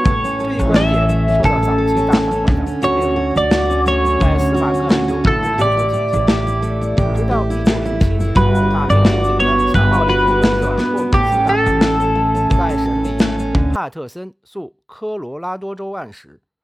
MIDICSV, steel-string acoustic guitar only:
0, 0, Header, 1, 2, 480
1, 0, Start_track
1, 0, Tempo, 692042
1, 39, Time_signature, 4, 2, 24, 8
1, 9543, End_track
2, 0, Start_track
2, 0, Title_t, "Steel-string acoustic guitar"
2, 0, Program_c, 0, 25
2, 0, Note_on_c, 0, 55, 71
2, 0, Note_on_c, 0, 59, 67
2, 0, Note_on_c, 0, 62, 55
2, 32, Note_on_c, 0, 45, 71
2, 37, Note_on_c, 0, 69, 70
2, 90, Note_off_c, 0, 59, 0
2, 90, Note_off_c, 0, 62, 0
2, 169, Note_on_c, 0, 61, 59
2, 190, Note_off_c, 0, 55, 0
2, 276, Note_off_c, 0, 69, 0
2, 279, Note_on_c, 0, 69, 62
2, 405, Note_off_c, 0, 61, 0
2, 408, Note_on_c, 0, 61, 58
2, 513, Note_off_c, 0, 69, 0
2, 516, Note_on_c, 0, 69, 79
2, 645, Note_off_c, 0, 61, 0
2, 648, Note_on_c, 0, 61, 54
2, 758, Note_on_c, 0, 57, 59
2, 884, Note_off_c, 0, 61, 0
2, 887, Note_on_c, 0, 61, 59
2, 983, Note_off_c, 0, 45, 0
2, 991, Note_on_c, 0, 45, 75
2, 992, Note_off_c, 0, 69, 0
2, 995, Note_on_c, 0, 69, 59
2, 1125, Note_off_c, 0, 61, 0
2, 1127, Note_on_c, 0, 61, 68
2, 1232, Note_off_c, 0, 69, 0
2, 1235, Note_on_c, 0, 69, 66
2, 1360, Note_off_c, 0, 61, 0
2, 1363, Note_on_c, 0, 61, 60
2, 1470, Note_off_c, 0, 69, 0
2, 1473, Note_on_c, 0, 69, 66
2, 1600, Note_off_c, 0, 61, 0
2, 1602, Note_on_c, 0, 61, 61
2, 1710, Note_on_c, 0, 50, 85
2, 1767, Note_off_c, 0, 45, 0
2, 1844, Note_off_c, 0, 61, 0
2, 1847, Note_on_c, 0, 61, 64
2, 1951, Note_off_c, 0, 50, 0
2, 1954, Note_on_c, 0, 50, 76
2, 1957, Note_off_c, 0, 69, 0
2, 1960, Note_on_c, 0, 66, 65
2, 2076, Note_off_c, 0, 61, 0
2, 2085, Note_on_c, 0, 61, 56
2, 2184, Note_off_c, 0, 66, 0
2, 2192, Note_on_c, 0, 66, 64
2, 2327, Note_off_c, 0, 61, 0
2, 2424, Note_off_c, 0, 66, 0
2, 2433, Note_on_c, 0, 66, 80
2, 2565, Note_on_c, 0, 61, 52
2, 2673, Note_off_c, 0, 57, 0
2, 2676, Note_on_c, 0, 57, 61
2, 2799, Note_off_c, 0, 61, 0
2, 2807, Note_on_c, 0, 61, 61
2, 2912, Note_off_c, 0, 66, 0
2, 2913, Note_off_c, 0, 50, 0
2, 2915, Note_on_c, 0, 50, 74
2, 2920, Note_on_c, 0, 66, 64
2, 3034, Note_off_c, 0, 61, 0
2, 3042, Note_on_c, 0, 61, 66
2, 3144, Note_off_c, 0, 66, 0
2, 3152, Note_on_c, 0, 66, 70
2, 3277, Note_off_c, 0, 61, 0
2, 3285, Note_on_c, 0, 61, 59
2, 3384, Note_off_c, 0, 66, 0
2, 3393, Note_on_c, 0, 66, 65
2, 3515, Note_off_c, 0, 61, 0
2, 3523, Note_on_c, 0, 61, 63
2, 3633, Note_on_c, 0, 45, 88
2, 3687, Note_off_c, 0, 61, 0
2, 3688, Note_off_c, 0, 66, 0
2, 3763, Note_on_c, 0, 64, 59
2, 3784, Note_off_c, 0, 50, 0
2, 3862, Note_off_c, 0, 45, 0
2, 3870, Note_on_c, 0, 45, 78
2, 3875, Note_on_c, 0, 67, 66
2, 3896, Note_off_c, 0, 57, 0
2, 3995, Note_off_c, 0, 64, 0
2, 4003, Note_on_c, 0, 64, 52
2, 4110, Note_off_c, 0, 67, 0
2, 4113, Note_on_c, 0, 67, 60
2, 4242, Note_off_c, 0, 64, 0
2, 4251, Note_on_c, 0, 64, 53
2, 4348, Note_off_c, 0, 67, 0
2, 4351, Note_on_c, 0, 67, 65
2, 4477, Note_off_c, 0, 64, 0
2, 4486, Note_on_c, 0, 64, 56
2, 4594, Note_on_c, 0, 57, 63
2, 4717, Note_off_c, 0, 64, 0
2, 4725, Note_on_c, 0, 64, 56
2, 4824, Note_off_c, 0, 45, 0
2, 4832, Note_on_c, 0, 45, 74
2, 4835, Note_off_c, 0, 67, 0
2, 4838, Note_on_c, 0, 67, 60
2, 4955, Note_off_c, 0, 64, 0
2, 4964, Note_on_c, 0, 64, 61
2, 5067, Note_off_c, 0, 67, 0
2, 5070, Note_on_c, 0, 67, 67
2, 5195, Note_off_c, 0, 64, 0
2, 5203, Note_on_c, 0, 64, 64
2, 5313, Note_off_c, 0, 67, 0
2, 5315, Note_on_c, 0, 67, 63
2, 5439, Note_off_c, 0, 64, 0
2, 5448, Note_on_c, 0, 64, 60
2, 5545, Note_off_c, 0, 57, 0
2, 5554, Note_on_c, 0, 57, 66
2, 5682, Note_off_c, 0, 64, 0
2, 5690, Note_on_c, 0, 64, 53
2, 5792, Note_on_c, 0, 55, 77
2, 5796, Note_off_c, 0, 67, 0
2, 5798, Note_on_c, 0, 66, 61
2, 5848, Note_off_c, 0, 45, 0
2, 5849, Note_off_c, 0, 57, 0
2, 5851, Note_off_c, 0, 64, 0
2, 5929, Note_on_c, 0, 62, 55
2, 6028, Note_off_c, 0, 66, 0
2, 6036, Note_on_c, 0, 66, 63
2, 6164, Note_off_c, 0, 62, 0
2, 6172, Note_on_c, 0, 62, 58
2, 6273, Note_off_c, 0, 66, 0
2, 6281, Note_on_c, 0, 66, 77
2, 6405, Note_off_c, 0, 62, 0
2, 6414, Note_on_c, 0, 62, 58
2, 6517, Note_on_c, 0, 59, 56
2, 6639, Note_off_c, 0, 62, 0
2, 6647, Note_on_c, 0, 62, 59
2, 6753, Note_off_c, 0, 66, 0
2, 6754, Note_off_c, 0, 55, 0
2, 6757, Note_on_c, 0, 55, 69
2, 6762, Note_on_c, 0, 66, 57
2, 6875, Note_off_c, 0, 62, 0
2, 6883, Note_on_c, 0, 62, 65
2, 6986, Note_off_c, 0, 66, 0
2, 6995, Note_on_c, 0, 66, 68
2, 7123, Note_off_c, 0, 62, 0
2, 7131, Note_on_c, 0, 62, 57
2, 7225, Note_off_c, 0, 66, 0
2, 7234, Note_on_c, 0, 66, 62
2, 7359, Note_off_c, 0, 62, 0
2, 7367, Note_on_c, 0, 62, 64
2, 7466, Note_off_c, 0, 59, 0
2, 7474, Note_on_c, 0, 59, 66
2, 7604, Note_off_c, 0, 62, 0
2, 7612, Note_on_c, 0, 62, 55
2, 7716, Note_off_c, 0, 66, 0
2, 7716, Note_on_c, 0, 45, 79
2, 7721, Note_on_c, 0, 69, 65
2, 7769, Note_off_c, 0, 59, 0
2, 7772, Note_off_c, 0, 62, 0
2, 7852, Note_on_c, 0, 61, 57
2, 7873, Note_off_c, 0, 55, 0
2, 7954, Note_off_c, 0, 69, 0
2, 7957, Note_on_c, 0, 69, 63
2, 8083, Note_off_c, 0, 61, 0
2, 8086, Note_on_c, 0, 61, 55
2, 8189, Note_off_c, 0, 69, 0
2, 8192, Note_on_c, 0, 69, 68
2, 8319, Note_off_c, 0, 61, 0
2, 8322, Note_on_c, 0, 61, 61
2, 8430, Note_on_c, 0, 57, 65
2, 8561, Note_off_c, 0, 61, 0
2, 8564, Note_on_c, 0, 61, 57
2, 8662, Note_off_c, 0, 45, 0
2, 8670, Note_on_c, 0, 45, 70
2, 8671, Note_off_c, 0, 69, 0
2, 8674, Note_on_c, 0, 69, 61
2, 8800, Note_off_c, 0, 61, 0
2, 8803, Note_on_c, 0, 61, 64
2, 8912, Note_off_c, 0, 69, 0
2, 8915, Note_on_c, 0, 69, 60
2, 9046, Note_off_c, 0, 61, 0
2, 9048, Note_on_c, 0, 61, 59
2, 9154, Note_off_c, 0, 69, 0
2, 9157, Note_on_c, 0, 69, 65
2, 9289, Note_off_c, 0, 61, 0
2, 9292, Note_on_c, 0, 61, 61
2, 9398, Note_on_c, 0, 50, 83
2, 9447, Note_off_c, 0, 45, 0
2, 9526, Note_off_c, 0, 61, 0
2, 9543, Note_off_c, 0, 50, 0
2, 9543, Note_off_c, 0, 57, 0
2, 9543, Note_off_c, 0, 69, 0
2, 9543, End_track
0, 0, End_of_file